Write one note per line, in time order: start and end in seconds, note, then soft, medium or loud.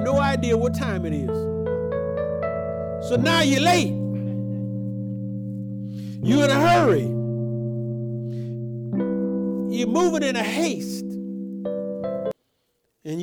0.00 0.12 G2 soft
0.00 0.12 E3 soft
0.00 0.13 B3 medium
0.00 0.12 C5 medium
0.00 0.12 D5 loud
0.00 0.13 D#5 medium
0.00 0.84 E5 medium
0.11 0.64 F2 medium
0.11 0.65 E3 medium
0.11 0.65 A3 medium
1.28 1.67 A4 medium
1.66 1.92 B4 medium
1.92 2.17 C#5 medium
2.17 2.43 D5 medium
2.43 2.60 E5 loud
3.16 6.21 A#2 medium
3.16 6.22 G3 medium
3.21 6.23 D4 medium
3.21 6.24 C5 medium
6.23 8.90 B2 medium
6.23 8.91 A3 medium
6.28 8.92 F4 medium
6.28 6.36 C#5 medium
6.37 8.96 D5 medium
8.93 11.98 G3 medium
8.93 11.99 C4 medium
8.98 12.00 E4 medium
8.98 11.63 B4 medium
11.65 12.02 B4 medium
11.65 12.01 D5 medium
12.04 12.24 C5 medium
12.04 12.24 E5 medium
12.26 12.31 A4 soft
12.26 12.31 C5 medium